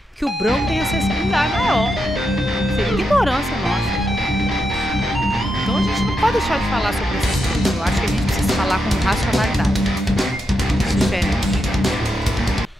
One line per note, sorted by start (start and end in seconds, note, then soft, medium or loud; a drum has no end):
0.27 0.68 G#5 medium
0.48 0.58 C1 medium
0.48 0.57 C2 medium
0.48 0.58 G2 medium
0.59 0.78 C1 medium
0.59 0.76 C2 medium
0.59 0.76 G2 medium
0.68 1.10 G5 medium
0.79 0.89 D#1 medium
0.79 0.90 D#2 medium
0.79 0.91 A#2 medium
0.90 1.00 C1 medium
0.90 0.99 C2 medium
0.90 1.00 G2 medium
1.01 1.10 C1 medium
1.01 1.09 C2 medium
1.01 1.11 G2 medium
1.11 1.21 C1 medium
1.11 1.20 C2 medium
1.11 1.21 G2 medium
1.11 1.53 G5 medium
1.22 1.32 C1 medium
1.22 1.32 C2 medium
1.22 1.33 G2 medium
1.32 1.52 D#1 medium
1.32 1.53 D#2 medium
1.32 1.53 A#2 medium
1.32 1.54 D#3 medium
1.53 1.62 C1 medium
1.53 1.63 C2 soft
1.53 1.64 G2 medium
1.53 1.97 F5 medium
1.63 1.74 F1 medium
1.63 1.73 F2 medium
1.63 1.74 C3 medium
1.74 1.84 C1 medium
1.74 1.84 C2 soft
1.74 1.85 G2 medium
1.85 1.94 C1 medium
1.85 1.95 C2 medium
1.85 1.96 G2 medium
1.95 2.05 D#1 medium
1.95 2.06 D#2 medium
1.95 2.06 A#2 medium
1.95 2.16 D#5 medium
2.06 2.15 C1 medium
2.06 2.15 C2 soft
2.06 2.16 G2 medium
2.15 2.25 F1 medium
2.15 2.26 F2 medium
2.15 2.25 C3 medium
2.15 2.36 C5 medium
2.25 2.35 C1 medium
2.25 2.36 C2 medium
2.25 2.36 G2 medium
2.36 2.47 C1 medium
2.36 2.46 C2 medium
2.36 2.47 G2 medium
2.36 2.98 C5 medium
2.47 2.57 C1 medium
2.47 2.57 C2 medium
2.47 2.58 G2 medium
2.58 2.68 C1 medium
2.58 2.68 C2 medium
2.58 2.68 G2 medium
2.69 2.79 C1 medium
2.69 2.78 C2 medium
2.69 2.80 G2 medium
2.79 2.90 A#1 medium
2.79 2.90 A#2 medium
2.79 2.90 F3 medium
2.90 3.00 C1 medium
2.90 3.00 C2 medium
2.90 3.00 G2 medium
3.00 3.11 G#1 medium
3.00 3.10 G#2 medium
3.00 3.10 D#3 medium
3.11 3.32 C1 medium
3.11 3.28 C2 medium
3.11 3.28 G2 medium
3.31 3.63 F1 medium
3.31 3.63 F2 medium
3.31 3.64 C3 medium
3.31 3.63 F3 medium
3.64 3.84 A#1 medium
3.64 3.85 A#2 medium
3.64 3.85 F3 medium
3.64 3.85 A#3 medium
3.64 4.07 G#5 medium
3.85 3.95 C1 medium
3.85 3.95 C2 medium
3.85 3.95 G2 loud
3.95 4.15 C1 medium
3.95 4.13 C2 medium
3.95 4.13 G2 medium
4.07 4.46 G5 medium
4.17 4.27 D#1 medium
4.17 4.27 D#2 medium
4.17 4.28 A#2 medium
4.28 4.38 C1 medium
4.28 4.38 C2 medium
4.28 4.38 G2 medium
4.39 4.49 C1 medium
4.39 4.47 C2 medium
4.39 4.49 G2 medium
4.48 4.59 C1 medium
4.48 4.58 C2 medium
4.48 4.59 G2 medium
4.48 5.15 G5 medium
4.60 4.70 C1 medium
4.60 4.69 C2 medium
4.60 4.69 G2 medium
4.70 4.90 D#1 medium
4.70 4.90 D#2 medium
4.70 4.90 A#2 medium
4.70 4.91 D#3 loud
4.91 5.02 C1 medium
4.91 5.01 C2 medium
4.91 5.02 G2 medium
5.01 5.12 F1 medium
5.01 5.12 F2 medium
5.01 5.12 C3 medium
5.12 5.22 C1 medium
5.12 5.21 C2 medium
5.12 5.21 G2 medium
5.12 5.35 A#5 medium
5.22 5.33 C1 medium
5.22 5.32 C2 medium
5.22 5.33 G2 medium
5.33 5.43 D#1 medium
5.33 5.43 D#2 medium
5.33 5.43 A#2 medium
5.33 6.30 C6 medium
5.43 5.54 C1 medium
5.43 5.54 C2 medium
5.43 5.54 G2 medium
5.54 5.64 F1 medium
5.54 5.64 F2 medium
5.54 5.65 C3 medium
5.65 5.75 C1 medium
5.65 5.75 C2 medium
5.65 5.76 G2 medium
5.76 5.85 C1 medium
5.76 5.86 C2 medium
5.76 5.86 G2 medium
5.86 5.96 C1 medium
5.86 5.96 C2 medium
5.86 5.96 G2 loud
5.97 6.06 C1 medium
5.97 6.06 C2 medium
5.97 6.07 G2 medium
6.07 6.16 C1 medium
6.07 6.17 C2 medium
6.07 6.17 G2 medium
6.17 6.37 D1 medium
6.17 6.38 D2 medium
6.17 6.38 A2 medium
6.17 6.38 D3 loud
6.30 6.78 A#5 medium
6.38 6.58 D#1 medium
6.38 6.59 D#2 medium
6.38 6.59 A#2 medium
6.38 6.59 D#3 medium
6.60 6.79 G#1 medium
6.60 6.80 G#2 medium
6.60 6.80 D#3 medium
6.60 6.81 G#3 loud
6.80 6.90 G1 medium
6.80 6.90 G2 medium
6.80 6.91 D3 medium
6.91 7.01 C1 medium
6.91 7.01 C2 medium
6.91 7.01 G2 medium
7.01 7.12 A#1 medium
7.01 7.10 A#2 medium
7.01 7.11 F3 medium
7.11 7.22 G1 medium
7.11 7.21 G2 medium
7.11 7.22 D3 medium
7.22 7.33 C1 medium
7.22 7.32 C2 medium
7.22 7.33 G2 loud
7.22 kick loud
7.22 crash loud
7.33 7.43 C1 medium
7.33 7.43 C2 medium
7.33 7.44 G2 medium
7.33 kick medium
7.43 7.54 D#1 medium
7.43 7.53 D#2 medium
7.43 7.54 A#2 loud
7.43 kick medium
7.43 ride medium
7.54 7.74 C1 medium
7.54 7.71 C2 medium
7.54 7.71 G2 medium
7.54 kick medium
7.65 snare loud
7.65 ride loud
7.86 7.96 C1 medium
7.86 7.96 C2 medium
7.86 7.96 G2 loud
7.86 kick loud
7.86 ride medium
7.97 8.06 D#1 medium
7.97 8.06 D#2 medium
7.97 8.07 A#2 medium
7.97 kick medium
8.07 8.17 C1 medium
8.07 8.17 C2 medium
8.07 8.17 G2 medium
8.07 kick medium
8.07 ride loud
8.18 8.27 C1 medium
8.18 8.26 C2 medium
8.18 8.27 G2 medium
8.18 kick medium
8.27 8.38 C1 medium
8.27 8.37 C2 medium
8.27 8.38 G2 loud
8.27 kick medium
8.27 ride medium
8.38 8.47 C1 medium
8.38 8.47 C2 medium
8.38 8.48 G2 medium
8.38 kick medium
8.47 8.97 D1 medium
8.47 9.00 D2 medium
8.47 9.01 A2 medium
8.47 9.01 D3 loud
8.47 snare loud
8.47 ride loud
8.70 ride medium
8.91 kick loud
8.91 ride loud
9.01 9.11 D#1 medium
9.01 9.11 D#2 medium
9.01 9.12 A#2 medium
9.01 kick medium
9.12 9.22 C1 medium
9.12 9.22 C2 loud
9.12 9.22 G2 loud
9.12 kick medium
9.12 ride medium
9.23 9.31 A#1 medium
9.23 9.32 A#2 medium
9.23 9.32 F3 medium
9.23 kick medium
9.32 9.42 C1 medium
9.32 9.43 C2 medium
9.32 9.43 G2 medium
9.32 snare loud
9.32 ride loud
9.43 9.53 G#1 medium
9.43 9.53 G#2 medium
9.43 9.53 D#3 loud
9.43 kick loud
9.54 9.64 C1 medium
9.54 9.63 C2 medium
9.54 9.64 G2 medium
9.54 kick medium
9.54 ride medium
9.64 9.74 C1 medium
9.64 9.74 C2 medium
9.64 9.74 G2 medium
9.64 kick medium
9.75 9.85 C1 medium
9.75 9.84 C2 medium
9.75 9.85 G2 medium
9.75 kick medium
9.75 ride loud
9.85 9.95 C1 medium
9.85 9.95 C2 medium
9.85 9.96 G2 loud
9.85 kick medium
9.95 muted fingered electric bass stroke soft
9.95 muted distorted electric guitar stroke medium
9.95 ride medium
10.07 10.15 C1 medium
10.07 10.17 C2 medium
10.07 10.18 G2 medium
10.07 kick medium
10.16 10.26 F1 medium
10.16 10.27 F2 medium
10.16 10.28 C3 loud
10.16 snare loud
10.16 ride medium
10.27 muted fingered electric bass stroke soft
10.27 muted distorted electric guitar stroke medium
10.39 ride medium
10.49 10.58 C1 medium
10.49 10.58 C2 medium
10.49 10.60 G2 medium
10.49 kick medium
10.59 10.69 C1 medium
10.59 10.69 C2 medium
10.59 10.70 G2 loud
10.59 kick loud
10.59 ride medium
10.69 10.79 C1 medium
10.69 10.80 C2 medium
10.69 10.81 G2 medium
10.69 kick medium
10.80 10.90 D#1 medium
10.80 10.90 D#2 medium
10.80 10.91 A#2 loud
10.80 kick medium
10.80 ride medium
10.91 11.10 C1 medium
10.91 11.08 C2 medium
10.91 11.08 G2 medium
10.91 kick medium
11.01 snare loud
11.01 ride loud
11.22 11.31 C1 medium
11.22 11.32 C2 medium
11.22 11.32 G2 loud
11.22 kick loud
11.22 ride medium
11.32 11.42 D#1 medium
11.32 11.43 D#2 medium
11.32 11.43 A#2 loud
11.32 kick medium
11.43 11.53 C1 medium
11.43 11.53 C2 medium
11.43 11.54 G2 medium
11.43 kick medium
11.43 ride loud
11.53 11.63 C1 medium
11.53 11.64 C2 medium
11.53 11.65 G2 medium
11.53 kick medium
11.64 11.74 C1 medium
11.64 11.74 C2 medium
11.64 11.74 G2 loud
11.64 kick medium
11.64 ride medium
11.74 11.84 C1 medium
11.74 11.85 C2 medium
11.74 11.85 G2 medium
11.74 kick medium
11.84 12.34 D1 medium
11.84 12.37 D2 medium
11.84 12.37 A2 medium
11.84 12.38 D3 medium
11.84 snare loud
11.84 ride loud
12.05 ride medium
12.26 kick loud
12.26 ride loud
12.37 12.47 D#1 medium
12.37 12.47 D#2 medium
12.37 12.48 A#2 medium
12.37 kick medium
12.47 12.57 C1 medium
12.47 12.58 C2 loud
12.47 12.58 G2 loud
12.47 kick medium
12.47 ride medium
12.58 12.65 A#1 medium
12.58 12.65 A#2 medium
12.58 12.65 F3 loud
12.58 kick medium